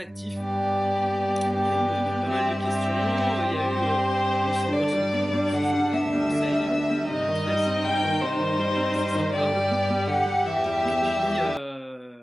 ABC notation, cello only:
X:1
M:6/8
L:1/8
Q:3/8=52
K:G
V:1 name="Cello" clef=bass
G,,3 G,,3 | G,,3 G,,3 | G,,3 D,,3 | G,,3 G,,3 |
G,,3 E,,3 |]